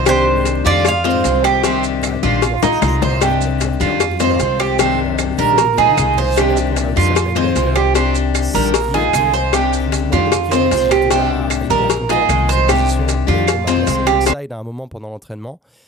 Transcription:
Already playing: C2
0.05 C3 D#3 G3 D4 G4 C5, cowbell, claves, maracas
0.45 cowbell, maracas
0.65 F2 D#3 G3 D4 F4 G4 D5, maracas
0.84 F5, muted steel-string acoustic guitar stroke, cowbell, claves, maracas
1.04 D#3 G#3 C4 F4 C5, cowbell
1.24 C2 D#3 G#3 C4 F4, cowbell, maracas
1.44 G4, cowbell, claves, maracas
1.63 C3 D#3 G3 C4 D4 G4, cowbell, maracas
1.84 maracas
2.03 cowbell, claves, maracas
2.23 A#1 D#3 G3 D4 F4 G4, maracas
2.42 muted steel-string acoustic guitar stroke, cowbell, maracas
2.62 A#1 G#3 D#4 F4, cowbell, high bongo, maracas
2.82 C2 D#3 G#3 D#4 F4, cowbell, low bongo, claves, maracas
3.02 C5, low bongo, maracas
3.21 C3 D#3 G3 D4 G4, cowbell, claves, maracas
3.41 maracas
3.61 cowbell, maracas
3.80 F2 D#3 G3 D4 F4 G4, maracas
4.00 muted steel-string acoustic guitar stroke, cowbell, claves, maracas
4.20 D#3 G#3 C4 F4 C5, cowbell, maracas
4.39 C2 D#3 G#3 C4 F4, cowbell, maracas
4.60 G4, cowbell, claves, maracas
4.79 C3 D#3 G3 C4 D4 G4, cowbell, maracas
5.19 cowbell, claves, maracas
5.38 A#1 D#3 G3 D4 G4 A#4, maracas
5.58 muted steel-string acoustic guitar stroke, cowbell, maracas
5.77 A#1 G#3 D#4 F4 G#4, cowbell
5.97 C2 D#3 G#3 D#4 F4, cowbell, claves, maracas
6.17 C5, maracas
6.36 C3 D#3 G3 D4 G4, cowbell, claves, maracas
6.57 maracas
6.76 cowbell, maracas
6.96 F2 D#3 G3 D4 F4 G4, maracas
7.15 muted steel-string acoustic guitar stroke, cowbell, claves, maracas
7.35 D#3 G#3 C4 F4 C5, cowbell
7.55 C2 D#3 G#3 C4 F4, cowbell, maracas
7.75 G4, cowbell, claves, maracas
7.94 C3 D#3 G3 C4 D4 G4, cowbell, maracas
8.15 maracas
8.35 cowbell, claves, maracas
8.54 A#1 D#3 G3 D4 G4 A#4, maracas
8.74 muted steel-string acoustic guitar stroke, cowbell, maracas
8.94 G#3 D#4 F4 G#4, cowbell
9.13 C2 D#3 G#3 D#4 F4, cowbell, claves, maracas
9.34 C5, maracas
9.53 C3 D#3 G3 D4 G4, cowbell, claves, maracas
9.73 maracas
9.92 cowbell, maracas
10.12 F2 D#3 G3 D4 F4 G4, maracas
10.32 muted steel-string acoustic guitar stroke, cowbell, claves, maracas
10.51 D#3 G#3 C4 F4 C5, cowbell, maracas
10.71 C2 D#3 G#3 C4 F4, cowbell, maracas
10.91 G4, cowbell, claves, maracas
11.11 C3 D#3 G3 C4 D4 G4, cowbell, maracas
11.50 cowbell, claves, maracas
11.70 A#1 D#3 G3 D4 G4 A#4, maracas
11.90 muted steel-string acoustic guitar stroke, cowbell, maracas
12.09 G#3 D#4 F4 G#4, cowbell
12.29 C2 D#3 G#3 D#4 F4, cowbell, claves, maracas
12.49 C5, maracas
12.68 C3 D#3 G3 D4 G4, cowbell, claves, maracas
12.89 maracas
13.09 cowbell, maracas
13.27 F2 D#3 G3 D4 F4 G4, maracas
13.48 muted steel-string acoustic guitar stroke, cowbell, claves, maracas
13.67 D#3 G#3 C4 F4 C5, cowbell, maracas
13.87 C2 D#3 G#3 C4 F4, cowbell, maracas
14.07 G4, cowbell, claves, maracas
14.26 C3 D#3 G3 C4 D4 G4, cowbell, maracas

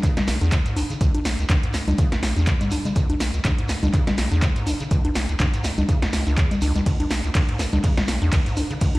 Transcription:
0.03 C#3, kick, clap, closed hi-hat, shekere
0.17 C#2, snare, closed hi-hat, low conga
0.27 B1, snare, open hi-hat, shekere
0.41 E2, closed hi-hat, high conga, shekere
0.52 C#2, kick, clap, closed hi-hat, shekere
0.65 G#2, closed hi-hat, shekere
0.76 B1, open hi-hat, high conga, shekere
0.90 C#3, closed hi-hat, shekere
1.01 C#2, kick, closed hi-hat, shekere
1.15 C#2, closed hi-hat, high conga
1.25 B1, snare, open hi-hat, shekere
1.39 C#2, closed hi-hat, shekere
1.49 E2, kick, clap, closed hi-hat, high conga, shekere
1.63 G#2, closed hi-hat
1.74 B1, snare, open hi-hat, shekere
1.88 C#2, closed hi-hat, high conga, low conga, shekere
1.98 C#3, kick, closed hi-hat, shekere
2.12 C#2, snare, closed hi-hat
2.23 B1, snare, open hi-hat, shekere
2.36 E2, closed hi-hat, high conga, shekere
2.46 C#2, kick, clap, closed hi-hat, shekere
2.61 G#2, closed hi-hat, low conga, shekere
2.71 B1, open hi-hat, high conga, shekere
2.85 C#3, closed hi-hat, low conga, shekere
2.96 C#2, kick, closed hi-hat, shekere
3.10 C#2, closed hi-hat, high conga
3.20 B1, snare, open hi-hat, shekere
3.33 C#2, closed hi-hat, shekere
3.45 E2, kick, clap, closed hi-hat, high conga, shekere
3.58 G#2, closed hi-hat
3.69 B1, snare, open hi-hat, shekere
3.83 C#2, closed hi-hat, high conga, low conga, shekere
3.93 C#3, kick, clap, closed hi-hat, shekere
4.07 C#2, snare, closed hi-hat, low conga
4.17 B1, snare, open hi-hat, shekere
4.32 E2, closed hi-hat, high conga, shekere
4.42 C#2, kick, clap, closed hi-hat, shekere
4.56 G#2, closed hi-hat, shekere
4.67 B1, open hi-hat, high conga, shekere
4.80 C#3, closed hi-hat, shekere
4.91 C#2, kick, closed hi-hat, shekere
5.05 C#2, closed hi-hat, high conga
5.15 B1, snare, open hi-hat, shekere
5.29 C#2, closed hi-hat, shekere
5.39 E2, kick, clap, closed hi-hat, high conga, shekere
5.53 G#2, closed hi-hat, shekere
5.64 B1, snare, open hi-hat, shekere
5.77 C#2, closed hi-hat, high conga, low conga, shekere
5.89 C#3, kick, closed hi-hat, shekere
6.02 C#2, snare, closed hi-hat
6.13 C#2, snare, open hi-hat, shekere
6.27 C#2, closed hi-hat, high conga, shekere
6.37 E2, kick, clap, closed hi-hat, shekere
6.51 B1, closed hi-hat, low conga, shekere
6.61 C#2, open hi-hat, high conga, shekere
6.75 C#2, closed hi-hat, low conga, shekere
6.86 C#2, kick, closed hi-hat, ride, shekere
7.00 C#2, closed hi-hat, high conga
7.10 B1, snare, open hi-hat, shekere
7.24 C#2, closed hi-hat, shekere
7.35 E2, kick, clap, closed hi-hat, ride, high conga, shekere
7.49 G#2, closed hi-hat
7.59 B1, snare, open hi-hat, shekere
7.73 C#2, closed hi-hat, high conga, low conga, shekere
7.83 C#3, kick, clap, closed hi-hat, ride, shekere
7.97 C#2, snare, closed hi-hat, low conga
8.08 B1, snare, open hi-hat, shekere
8.22 E2, closed hi-hat, high conga, shekere
8.32 C#2, kick, clap, closed hi-hat, ride, shekere
8.46 G#2, closed hi-hat, shekere
8.56 B1, open hi-hat, high conga, shekere
8.70 C#3, closed hi-hat, shekere
8.81 C#2, kick, closed hi-hat, ride, shekere
8.95 C#2, closed hi-hat, high conga

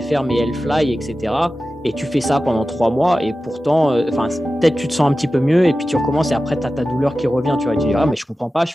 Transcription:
Already playing: D2 B3 A4 B4 D5 A5 B5
0.29 D2 B5
0.63 A2 B4
0.98 A4
1.29 B4
1.60 A5
1.93 B3 D5
2.24 E2 G5
2.54 B3 D5
2.86 B4
3.17 G5
3.49 B4
3.81 D4 G5
4.11 E2 D5
4.45 B3 G5
4.74 B4
5.04 G5
5.34 B4
5.65 D4 G5
5.94 D2 A5
6.24 B3 D5
6.56 B4
6.86 A5
7.15 B4
7.45 D4 A5
7.76 D2 D5
8.07 B3 A5

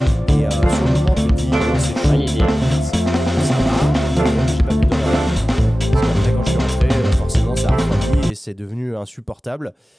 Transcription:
Already playing: C4 F4 D5
0.07 A1, kick, closed hi-hat
0.28 D2 D3, kick, closed hi-hat
0.51 closed hi-hat
0.63 F3 A3 C4 D4 F4 A4, kick
0.72 A3, snare, closed hi-hat
0.85 C3, snare
0.94 D3, closed hi-hat
1.08 kick
1.16 D2 A3, closed hi-hat
1.29 kick
1.38 closed hi-hat
1.51 A3 C4 D4 F4 A4, snare
1.61 D3, snare, closed hi-hat
1.74 C3, snare
1.83 closed hi-hat
1.96 snare
2.04 D2 D3 E5, kick, closed hi-hat
2.27 closed hi-hat
2.40 F3 A3 C4 D4 F4 A4, kick
2.48 A3, snare, open hi-hat
2.62 C3, snare
2.71 D3, closed hi-hat
2.93 F2 A3, closed hi-hat
3.06 snare
3.14 snare, open hi-hat
3.27 snare, open hi-hat
3.37 D3, snare, open hi-hat
3.50 C3, snare, open hi-hat
3.59 A1, snare, open hi-hat
3.66 snare, open hi-hat
3.72 snare, open hi-hat
3.76 snare, open hi-hat
3.81 D2 D3, closed hi-hat
3.94 snare, open hi-hat
4.03 snare
4.16 F3 A3 C4 D4 F4 A4, closed hi-hat
4.26 A3, snare, closed hi-hat
4.38 C3, snare
4.48 D3, closed hi-hat
4.60 kick
4.69 D2 A3, closed hi-hat
4.83 kick
4.92 snare, open hi-hat
5.04 A3 C4 D4 F4 A4, snare
5.13 D3, snare, open hi-hat
5.26 F3, snare
5.36 A1 A3 G4 C5, closed hi-hat
5.48 snare, open hi-hat
5.58 A1 A2, kick, closed hi-hat
5.81 closed hi-hat
5.93 C3 A3 C4 E4 G4 A4, kick
6.02 E3, snare, open hi-hat
6.15 G2, snare
6.24 A2, closed hi-hat
6.46 C2 E3, closed hi-hat
6.59 snare
6.69 closed hi-hat
6.81 kick
6.90 A2, snare, closed hi-hat
7.03 G2, snare
7.12 E1, kick, closed hi-hat
7.35 A1 A2, kick, closed hi-hat
7.57 closed hi-hat
7.69 C3 A3 C4 E4 G4 A4, kick
7.78 E3, snare, closed hi-hat
7.91 G2, snare
8.00 A2, closed hi-hat
8.13 kick
8.23 A1 E3, closed hi-hat

